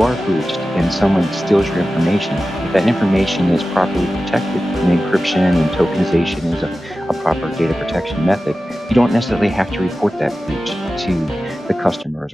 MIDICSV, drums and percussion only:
0, 0, Header, 1, 2, 480
1, 0, Start_track
1, 0, Key_signature, 1, "major"
1, 0, Tempo, 395517
1, 19, Time_signature, 4, 2, 24, 8
1, 14603, End_track
2, 0, Start_track
2, 0, Title_t, "Drums"
2, 5, Note_on_c, 9, 49, 102
2, 8, Note_on_c, 9, 36, 124
2, 18, Note_on_c, 9, 38, 111
2, 126, Note_off_c, 9, 49, 0
2, 130, Note_off_c, 9, 36, 0
2, 140, Note_off_c, 9, 38, 0
2, 483, Note_on_c, 9, 46, 58
2, 496, Note_on_c, 9, 38, 103
2, 604, Note_off_c, 9, 46, 0
2, 617, Note_off_c, 9, 38, 0
2, 971, Note_on_c, 9, 36, 119
2, 973, Note_on_c, 9, 46, 66
2, 986, Note_on_c, 9, 38, 123
2, 1092, Note_off_c, 9, 36, 0
2, 1094, Note_off_c, 9, 46, 0
2, 1108, Note_off_c, 9, 38, 0
2, 1212, Note_on_c, 9, 36, 79
2, 1334, Note_off_c, 9, 36, 0
2, 1460, Note_on_c, 9, 46, 59
2, 1474, Note_on_c, 9, 38, 108
2, 1582, Note_off_c, 9, 46, 0
2, 1595, Note_off_c, 9, 38, 0
2, 1930, Note_on_c, 9, 36, 109
2, 1935, Note_on_c, 9, 46, 62
2, 1948, Note_on_c, 9, 38, 119
2, 2051, Note_off_c, 9, 36, 0
2, 2056, Note_off_c, 9, 46, 0
2, 2070, Note_off_c, 9, 38, 0
2, 2409, Note_on_c, 9, 46, 59
2, 2422, Note_on_c, 9, 38, 107
2, 2530, Note_off_c, 9, 46, 0
2, 2543, Note_off_c, 9, 38, 0
2, 2884, Note_on_c, 9, 36, 121
2, 2886, Note_on_c, 9, 46, 70
2, 2899, Note_on_c, 9, 38, 119
2, 3005, Note_off_c, 9, 36, 0
2, 3007, Note_off_c, 9, 46, 0
2, 3021, Note_off_c, 9, 38, 0
2, 3122, Note_on_c, 9, 36, 85
2, 3243, Note_off_c, 9, 36, 0
2, 3351, Note_on_c, 9, 46, 66
2, 3364, Note_on_c, 9, 38, 116
2, 3472, Note_off_c, 9, 46, 0
2, 3485, Note_off_c, 9, 38, 0
2, 3837, Note_on_c, 9, 36, 116
2, 3838, Note_on_c, 9, 46, 64
2, 3851, Note_on_c, 9, 38, 113
2, 3958, Note_off_c, 9, 36, 0
2, 3959, Note_off_c, 9, 46, 0
2, 3973, Note_off_c, 9, 38, 0
2, 4312, Note_on_c, 9, 46, 63
2, 4326, Note_on_c, 9, 38, 111
2, 4434, Note_off_c, 9, 46, 0
2, 4447, Note_off_c, 9, 38, 0
2, 4790, Note_on_c, 9, 46, 61
2, 4793, Note_on_c, 9, 36, 121
2, 4803, Note_on_c, 9, 38, 121
2, 4911, Note_off_c, 9, 46, 0
2, 4914, Note_off_c, 9, 36, 0
2, 4924, Note_off_c, 9, 38, 0
2, 5033, Note_on_c, 9, 36, 86
2, 5154, Note_off_c, 9, 36, 0
2, 5268, Note_on_c, 9, 46, 61
2, 5281, Note_on_c, 9, 38, 107
2, 5389, Note_off_c, 9, 46, 0
2, 5402, Note_off_c, 9, 38, 0
2, 5750, Note_on_c, 9, 46, 60
2, 5752, Note_on_c, 9, 36, 119
2, 5763, Note_on_c, 9, 38, 117
2, 5871, Note_off_c, 9, 46, 0
2, 5873, Note_off_c, 9, 36, 0
2, 5885, Note_off_c, 9, 38, 0
2, 6225, Note_on_c, 9, 46, 62
2, 6238, Note_on_c, 9, 38, 111
2, 6346, Note_off_c, 9, 46, 0
2, 6360, Note_off_c, 9, 38, 0
2, 6709, Note_on_c, 9, 46, 72
2, 6712, Note_on_c, 9, 36, 122
2, 6722, Note_on_c, 9, 38, 123
2, 6830, Note_off_c, 9, 46, 0
2, 6833, Note_off_c, 9, 36, 0
2, 6843, Note_off_c, 9, 38, 0
2, 6951, Note_on_c, 9, 36, 86
2, 7072, Note_off_c, 9, 36, 0
2, 7202, Note_on_c, 9, 38, 65
2, 7323, Note_off_c, 9, 38, 0
2, 7428, Note_on_c, 9, 43, 94
2, 7549, Note_off_c, 9, 43, 0
2, 7669, Note_on_c, 9, 36, 91
2, 7669, Note_on_c, 9, 49, 99
2, 7682, Note_on_c, 9, 38, 101
2, 7790, Note_off_c, 9, 49, 0
2, 7791, Note_off_c, 9, 36, 0
2, 7803, Note_off_c, 9, 38, 0
2, 7910, Note_on_c, 9, 36, 89
2, 8032, Note_off_c, 9, 36, 0
2, 8145, Note_on_c, 9, 46, 50
2, 8158, Note_on_c, 9, 38, 107
2, 8266, Note_off_c, 9, 46, 0
2, 8280, Note_off_c, 9, 38, 0
2, 8627, Note_on_c, 9, 46, 53
2, 8640, Note_on_c, 9, 38, 108
2, 8748, Note_off_c, 9, 46, 0
2, 8762, Note_off_c, 9, 38, 0
2, 8873, Note_on_c, 9, 36, 100
2, 8994, Note_off_c, 9, 36, 0
2, 9112, Note_on_c, 9, 46, 50
2, 9125, Note_on_c, 9, 38, 106
2, 9233, Note_off_c, 9, 46, 0
2, 9247, Note_off_c, 9, 38, 0
2, 9354, Note_on_c, 9, 36, 100
2, 9476, Note_off_c, 9, 36, 0
2, 9594, Note_on_c, 9, 36, 94
2, 9594, Note_on_c, 9, 46, 50
2, 9607, Note_on_c, 9, 38, 104
2, 9715, Note_off_c, 9, 36, 0
2, 9715, Note_off_c, 9, 46, 0
2, 9729, Note_off_c, 9, 38, 0
2, 9831, Note_on_c, 9, 36, 100
2, 9953, Note_off_c, 9, 36, 0
2, 10066, Note_on_c, 9, 46, 50
2, 10080, Note_on_c, 9, 38, 96
2, 10188, Note_off_c, 9, 46, 0
2, 10201, Note_off_c, 9, 38, 0
2, 10549, Note_on_c, 9, 46, 52
2, 10562, Note_on_c, 9, 38, 109
2, 10670, Note_off_c, 9, 46, 0
2, 10683, Note_off_c, 9, 38, 0
2, 10792, Note_on_c, 9, 36, 100
2, 10913, Note_off_c, 9, 36, 0
2, 11026, Note_on_c, 9, 46, 55
2, 11039, Note_on_c, 9, 38, 98
2, 11147, Note_off_c, 9, 46, 0
2, 11160, Note_off_c, 9, 38, 0
2, 11273, Note_on_c, 9, 36, 101
2, 11394, Note_off_c, 9, 36, 0
2, 11508, Note_on_c, 9, 46, 54
2, 11513, Note_on_c, 9, 36, 96
2, 11521, Note_on_c, 9, 38, 113
2, 11629, Note_off_c, 9, 46, 0
2, 11635, Note_off_c, 9, 36, 0
2, 11642, Note_off_c, 9, 38, 0
2, 11754, Note_on_c, 9, 36, 97
2, 11875, Note_off_c, 9, 36, 0
2, 11991, Note_on_c, 9, 46, 54
2, 12005, Note_on_c, 9, 38, 100
2, 12113, Note_off_c, 9, 46, 0
2, 12126, Note_off_c, 9, 38, 0
2, 12471, Note_on_c, 9, 46, 55
2, 12485, Note_on_c, 9, 38, 109
2, 12593, Note_off_c, 9, 46, 0
2, 12606, Note_off_c, 9, 38, 0
2, 12718, Note_on_c, 9, 36, 103
2, 12839, Note_off_c, 9, 36, 0
2, 12952, Note_on_c, 9, 46, 51
2, 12965, Note_on_c, 9, 38, 104
2, 13073, Note_off_c, 9, 46, 0
2, 13086, Note_off_c, 9, 38, 0
2, 13201, Note_on_c, 9, 36, 93
2, 13323, Note_off_c, 9, 36, 0
2, 13440, Note_on_c, 9, 46, 49
2, 13445, Note_on_c, 9, 36, 101
2, 13454, Note_on_c, 9, 38, 102
2, 13562, Note_off_c, 9, 46, 0
2, 13566, Note_off_c, 9, 36, 0
2, 13575, Note_off_c, 9, 38, 0
2, 13688, Note_on_c, 9, 36, 97
2, 13809, Note_off_c, 9, 36, 0
2, 13929, Note_on_c, 9, 46, 51
2, 13942, Note_on_c, 9, 38, 101
2, 14050, Note_off_c, 9, 46, 0
2, 14063, Note_off_c, 9, 38, 0
2, 14408, Note_on_c, 9, 46, 54
2, 14421, Note_on_c, 9, 38, 112
2, 14529, Note_off_c, 9, 46, 0
2, 14543, Note_off_c, 9, 38, 0
2, 14603, End_track
0, 0, End_of_file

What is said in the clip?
are breached and someone steals your information, if that information is properly protected in encryption and tokenization is a, a proper data protection method, you don't necessarily have to report that breach to the customers